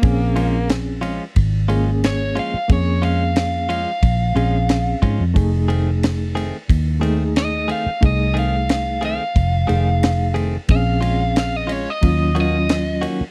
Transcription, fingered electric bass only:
X:1
M:4/4
L:1/16
Q:1/4=90
K:Bbm
V:1 name="Fingered electric bass" clef=bass
B,,,8 A,,,6- A,,, z | F,,8 B,,,2 B,,,4 A,, F,, | F,,,8 E,,6- E,, z | C,,8 F,,,2 F,,,6 |
B,,,8 E,,6- E,, z |]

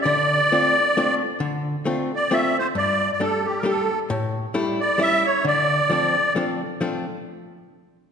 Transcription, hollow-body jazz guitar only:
X:1
M:3/4
L:1/8
Q:"Swing" 1/4=133
K:Dm
V:1 name="Hollow-body jazz guitar"
D,2 [A,CDF] z [A,CDF] z | D,2 [A,CDF] z [A,CDF] z | G,,2 [G,A,DG] z [G,A,DG] z | A,,2 [G,A,DE] z [G,A,^CE] z |
D,2 [F,A,CD] z [F,A,CD] z | [F,A,CD] z4 z |]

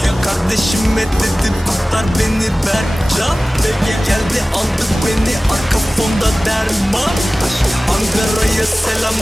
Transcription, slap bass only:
X:1
M:4/4
L:1/8
Q:"Swing 16ths" 1/4=111
K:F#m
V:1 name="Slap bass" clef=bass
F,, F,, F,, F,, F,, F,, A,, E,, | F,,, F,,, F,,, F,,, F,,, F,,, A,,, C,,- | C,, C,, C,, C,, C,, C,, C,, B,,,- | B,,, B,,, B,,, B,,, B,,, B,,, B,,, E,, |]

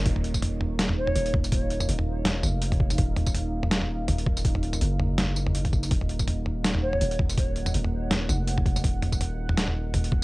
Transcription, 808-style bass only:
X:1
M:4/4
L:1/8
Q:"Swing 16ths" 1/4=164
K:Ebm
V:1 name="808-style bass" clef=bass
E,,,6 E,,,2- | E,,,2 E,,,3 F,,,3 | E,,,6 E,,,2- | E,,,2 G,,,6 |
E,,,6 E,,,2- | E,,,2 E,,,3 F,,,3 | E,,,6 E,,,2 |]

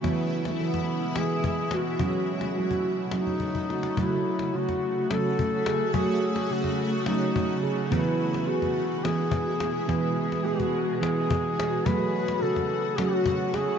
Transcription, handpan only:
X:1
M:7/8
L:1/8
Q:1/4=106
K:F#dor
V:1 name="Handpan"
B,2 E2 B,2 F | C2 F2 C2 F | A,2 F2 C2 G | A,2 F2 C2 G |
B,2 G2 B,2 G | B,2 G2 B,2 G | A,2 F2 C2 G |]
V:2 name="Handpan" clef=bass
E,2 E,2 E,3 | F,2 F,2 F,3 | F,2 C,2 F,3 | F,2 C,2 F,3 |
E,2 B,2 E,3 | E,2 B,2 E,3 | F,2 C,2 F,3 |]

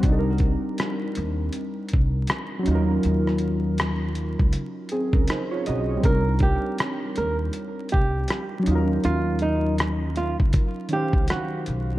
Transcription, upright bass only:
X:1
M:4/4
L:1/16
Q:"Swing 16ths" 1/4=80
K:Eb
V:1 name="Upright bass" clef=bass
C,,3 z3 E,,2 z2 C,,2 z2 E,,2 | E,,6- E,, _D,, z3 D,, z2 =B,,,2 | C,,3 z3 E,,2 z2 C,,2 z2 E,,2 | E,,6- E,, _D,, z3 D,, z2 =B,,,2 |]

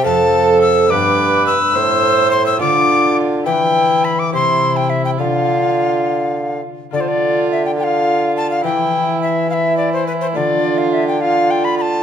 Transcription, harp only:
X:1
M:6/8
L:1/8
Q:3/8=70
K:Ddor
V:1 name="Harp"
[CAf]3 [B,Gd]3 | [A,Ec]3 [A,Fd]3 | [EB]3 [Ec]3 | [FA]6 |
[FA]3 [FA]3 | [EG]6 | [A,F]6 |]
V:2 name="Harp" clef=bass
F,,3 G,,3 | A,,3 D,3 | E,3 C,3 | D,6 |
D,6 | E,6 | D,6 |]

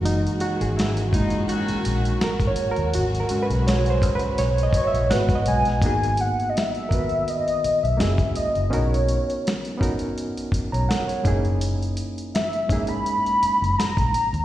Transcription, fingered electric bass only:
X:1
M:4/4
L:1/16
Q:"Swing 16ths" 1/4=83
K:G#m
V:1 name="Fingered electric bass" clef=bass
F,,,2 z G,,,3 F,,,2 z2 A,,,2 z G,,, z D,, | G,,,2 z B,,,3 C,,2 B,,,2 z A,,, G,,, z B,,, A,,, | G,,,3 z8 B,,, F,,, C,, z F,,, | B,,,3 z8 B,,, z2 F,,,2- |
F,,,3 z8 F,,, z A,,, z D,, |]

